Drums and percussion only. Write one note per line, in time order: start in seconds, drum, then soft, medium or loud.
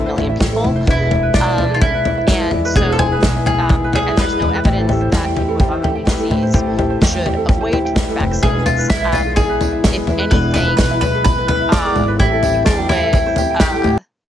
0.18 floor tom medium
0.41 kick loud
0.41 snare loud
0.41 floor tom medium
0.64 floor tom medium
0.87 kick medium
0.87 floor tom medium
1.11 floor tom medium
1.34 kick medium
1.34 snare medium
1.34 floor tom medium
1.58 floor tom medium
1.82 kick loud
1.82 floor tom medium
2.05 floor tom medium
2.28 kick medium
2.28 snare medium
2.28 floor tom medium
2.51 floor tom medium
2.76 kick medium
2.76 floor tom medium
2.99 floor tom medium
3.23 kick loud
3.23 snare loud
3.23 floor tom medium
3.46 floor tom medium
3.69 kick loud
3.69 floor tom medium
3.93 floor tom medium
4.17 kick loud
4.17 snare medium
4.17 floor tom medium
4.42 floor tom medium
4.65 kick medium
4.65 floor tom medium
4.89 floor tom medium
5.12 kick medium
5.12 snare loud
5.12 floor tom medium
5.37 floor tom medium
5.60 kick loud
5.60 floor tom medium
5.84 floor tom medium
6.07 kick medium
6.07 snare medium
6.07 floor tom medium
6.31 floor tom medium
6.54 kick medium
6.54 floor tom medium
6.79 floor tom medium
7.02 kick medium
7.02 snare medium
7.02 floor tom medium
7.26 floor tom medium
7.49 kick loud
7.49 floor tom medium
7.73 floor tom medium
7.96 kick loud
7.96 snare loud
7.96 floor tom medium
8.20 floor tom medium
8.43 kick medium
8.43 floor tom medium
8.43 tambourine soft
8.66 floor tom medium
8.66 tambourine medium
8.90 kick loud
8.90 snare medium
8.90 floor tom medium
8.90 tambourine medium
9.12 floor tom medium
9.12 tambourine medium
9.36 kick loud
9.36 floor tom medium
9.36 tambourine medium
9.61 floor tom medium
9.61 tambourine medium
9.84 kick medium
9.84 snare loud
9.84 floor tom medium
9.84 tambourine loud
10.07 floor tom medium
10.07 tambourine soft
10.32 kick medium
10.32 floor tom medium
10.32 tambourine soft
10.55 floor tom medium
10.55 tambourine medium
10.78 kick loud
10.78 snare loud
10.78 floor tom medium
10.78 tambourine medium
11.02 floor tom medium
11.02 tambourine medium
11.25 kick loud
11.25 floor tom medium
11.25 tambourine medium
11.49 floor tom medium
11.72 kick medium
11.72 snare medium
11.72 floor tom medium
11.72 tambourine medium
11.96 floor tom medium
11.96 tambourine soft
12.19 kick medium
12.19 floor tom medium
12.19 tambourine soft
12.43 floor tom medium
12.43 tambourine medium
12.66 kick loud
12.66 snare loud
12.66 floor tom medium
12.66 tambourine medium
12.89 floor tom medium
12.89 tambourine medium
13.13 kick medium
13.13 floor tom medium
13.13 tambourine medium
13.36 floor tom medium
13.36 tambourine medium
13.60 kick loud
13.60 snare loud
13.60 floor tom medium
13.60 tambourine loud
13.84 floor tom medium
13.84 tambourine soft